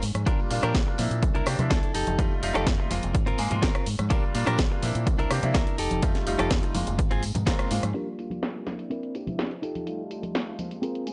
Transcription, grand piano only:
0.26 G3 A#3 D4 F4
0.50 G3 A#3 D4 F4
0.87 G3 A#3 D4 F4
0.98 A#3 C4 D4 E4
1.46 A#3 C4 D4 G4
1.59 A#3 C4 D4 E4
2.18 G3 A3 D#4 F4
2.42 G3 A3 D#4 F4
2.79 G3 A3 D#4 F4
2.90 G#3 A#3 C4 F4
3.38 G#3 A#3 C4 G#4
3.51 G#3 A#3 C4 F4
4.10 G3 A#3 D4 F4
4.34 G3 A#3 D4 F4
4.71 G3 A#3 D4 F4
4.83 A#3 C4 D4 E4
5.31 A#3 C4 D4 G4
5.43 A#3 C4 D4 E4
6.02 G3 A3 D#4 F4
6.26 G3 A3 D#4 F4
6.63 G3 A3 D#4 F4
6.74 G#3 A#3 C4 F4
7.46 G#3 A#3 C4 F4
7.70 G#3 A#3 C4 F4
7.95 G3 A#3 D4 F4
8.19 G3 A#3 D4 F4
8.55 G3 A#3 D4 F4
8.66 A#3 C4 D4 E4
9.14 A#3 C4 D4 G4
9.27 A#3 C4 D4 E4
9.86 G3 A3 D#4 F4
10.10 G3 A3 D#4 F4
10.47 G3 A3 D#4 F4
10.58 G#3 A#3 C4 F4
11.06 G#3 A#3 C4 G#4

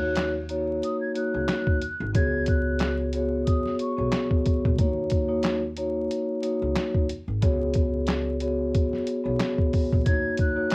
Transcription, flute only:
Already playing: F#6
0.85 D#6
1.01 G#6
1.16 F#6
2.16 G#6
2.48 F#6
3.46 D#6
3.81 C#6
10.06 G#6
10.41 F#6

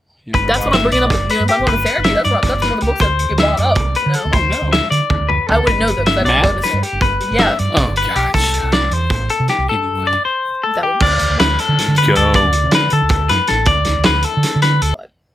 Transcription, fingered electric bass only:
0.34 G1
0.64 G1
0.92 B1
1.11 F#1
1.40 G2
1.59 G1
1.67 G1
1.97 G1
2.25 G2
2.43 G1
2.52 G1
2.82 C#2
3.01 D2
3.30 D2
3.58 F#2
3.77 C2
4.06 D3
4.25 D2
4.33 D2
4.62 D2
4.91 D3
5.10 D2
5.20 D2
5.49 D2
5.68 G1
5.97 G1
6.25 B1
6.44 F#1
6.73 G2
6.92 G1
7.02 G1
7.30 G1
7.59 G2
7.77 G1
7.88 G1
8.15 B1
8.34 C2
8.62 C2
8.90 E2
9.10 A1
9.39 C3
9.58 C2
11.01 D2
11.21 D2
11.29 D2
11.39 D2
11.68 D3
11.88 D3
12.16 D2
12.44 D2
12.64 D3
12.92 D3
13.02 D2
13.31 F#2
13.50 A1
13.66 D2
13.88 D2
13.98 D2
14.07 D2
14.37 D3
14.55 D3
14.81 D2

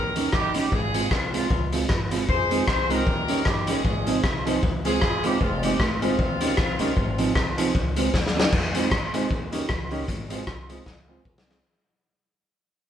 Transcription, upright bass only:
Already playing: D#2
0.33 G1
0.72 G#1
1.11 C2
1.50 C#2
1.90 G1
2.28 F2
2.67 C2
3.07 D#2
3.46 G1
3.85 G#1
4.24 C2
4.63 C#2
5.02 G1
5.41 F1
5.79 G#1
6.19 D#2
6.58 C2
6.79 C#2
6.97 G#1
7.35 C2
7.75 C#2
8.14 D#2
8.53 F2
8.92 G2
9.31 D#2
9.70 C#2
10.08 G#1
10.47 C2
10.86 C#2
11.25 C2

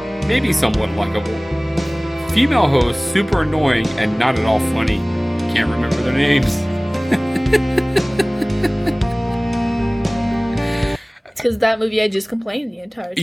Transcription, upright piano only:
Already playing: A#2 D#3 G3 A#3 D#4
0.48 D#3
0.74 E3
1.00 E3
1.25 E3
1.51 E3
1.78 E3
2.03 E3
2.31 E3
2.54 E3
2.80 C4
3.06 E3
3.32 E3
3.58 E3
3.85 E3
4.12 E3
4.38 E3
4.63 E3
4.88 F3
5.15 F3
5.41 F3
5.67 F3
5.92 F3
6.17 F3
6.43 F3
6.69 F3
6.94 C4
7.21 F3
7.46 F3
7.73 F3
7.98 F3
8.25 F3
8.49 F3
8.77 F3
9.02 A#3
9.27 G4
9.54 A#3
9.79 G4
10.06 A#3
10.31 G4
10.57 A#3
10.83 G4

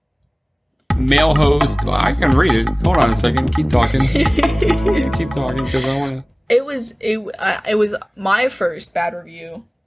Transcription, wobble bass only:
0.91 G#1
2.14 B1
2.59 G#1
3.20 D#2
3.73 A1
4.97 C#2
5.42 A1
6.02 E1

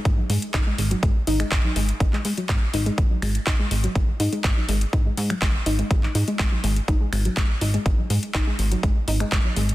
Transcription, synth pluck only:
0.05 G#3
0.18 F#3
0.30 G#3
0.54 D#4
0.67 G#3
0.78 G#3
0.91 F#3
1.03 G#3
1.27 D#4
1.40 G#3
1.52 G#3
1.64 F#3
1.76 G#3
2.00 D#4
2.13 G#3
2.25 G#3
2.37 F#3
2.49 G#3
2.74 D#4
2.86 G#3
3.11 F#3
3.22 G#3
3.47 D#4
3.59 G#3
3.71 G#3
3.84 F#3
3.95 G#3
4.20 D#4
4.33 G#3
4.44 G#3
4.57 F#3
4.69 G#3
4.93 D#4
5.06 G#3
5.17 G#3
5.30 F#3
5.42 G#3
5.66 D#4
5.79 G#3
5.91 G#3
6.15 D#4
6.28 G#3
6.39 G#3
6.52 F#3
6.64 G#3
6.88 D#4
7.01 G#3
7.13 G#3
7.25 F#3
7.37 G#3
7.61 D#4
7.74 G#3
7.86 G#3
7.98 F#3
8.10 G#3
8.34 D#4
8.47 G#3
8.59 G#3
8.72 F#3
8.83 G#3
9.08 D#4
9.20 G#3
9.32 G#3
9.45 F#3
9.56 G#3

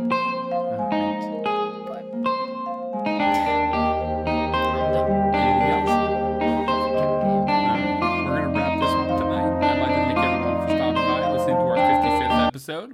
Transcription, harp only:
Already playing: F3 G#3
0.00 A#3
0.25 C4
0.79 G#3
2.13 A#3
2.39 C4
2.93 G#3
3.73 A#3
4.27 A#3
4.54 C4
4.80 D3
5.07 G3
5.87 A#3
6.41 A#3
6.68 C4
6.95 D3
7.21 G3
8.02 A3
8.55 A3
8.83 C4
9.09 D#3
9.36 F3
10.17 A3
10.70 A3
10.97 C4
11.24 C3
11.51 F3
12.31 A#3

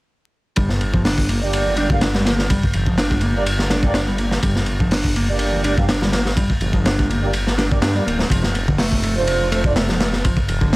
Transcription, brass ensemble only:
1.42 A#3 D4 G4 D5
1.78 A#3 D4 G4 D5
1.90 A#3 D4 G4 F5
3.35 A#3 D4 G4 D5
3.84 A#3 D4 G4 D5
5.29 A#3 D4 G4 D5
5.65 A#3 D4 G4 D5
5.78 A#3 D4 G4 F5
7.22 A#3 D4 G4 D5
7.71 A#3 D4 G4 D5
7.95 A#3 D4 G4 D5
9.16 A3 D4 F4 C5
9.51 A3 D4 F4 C5
9.65 A3 D4 F4 D5

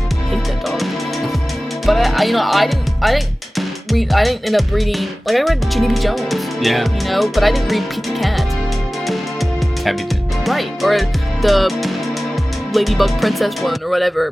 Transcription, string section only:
0.10 D3 A#3 C4 E4
0.65 D3 A#3 C4 E4
1.81 D3 A#3 C4 E4
2.51 D3 A#3 C4 E4
5.62 D3 A#3 C4 E4
6.16 D3 A#3 C4 E4
7.33 D3 A#3 C4 E4
8.03 D3 A#3 C4 E4
8.38 D3 A3 C4 F4
8.92 D3 A3 C4 F4
10.29 D3 A3 C4 F4
10.78 D3 A3 C4 F4
11.14 D3 A#3 C4 E4
11.68 D3 A#3 C4 E4
12.85 D3 A#3 C4 E4
13.55 D3 A#3 C4 E4

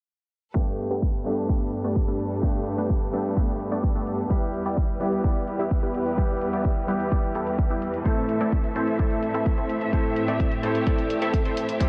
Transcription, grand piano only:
0.54 G2 A3 B3 D4 G4
1.25 G2 A3 B3 D4 G4
2.42 G2 A3 B3 D4 G4
3.12 G2 A3 B3 D4 G4
4.29 G3 B3 E4 G4
5.00 G3 B3 E4 G4
6.17 G3 B3 E4 G4
6.87 G3 B3 E4 G4
8.04 A2 A3 C4 E4 A4
8.75 A2 A3 C4 E4 A4
9.92 A2 A3 C4 E4 A4
10.62 A2 A3 C4 E4 A4
11.79 C3 G3 C4 E4 G4

